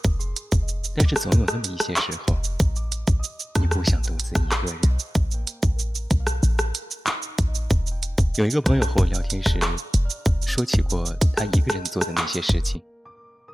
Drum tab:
HH |--x---x---x---x-|--x---x---x---x-|--x---x---x---x-|--x---x---x---x-|
SH |xxxxxxxxxxxxxxxx|xxxxxxxxxxxxxxxx|xxxxxxxxxxxxxxxx|xxxxxxxxxxxxxxxx|
CP |------------x---|------------x---|------------x---|------------x---|
SD |-------r-r-r----|------rr---rr---|-------r-r------|------rr---rr---|
BD |o--o--o-o-----o-|o--o--o-o--o----|o--o--o-------o-|o--o--o-o--o----|

HH |--x---x---x---x-|
SH |xxxxxxxxxxxxxxxx|
CP |------------x---|
SD |-------r-r-r----|
BD |o--o--o-o-----o-|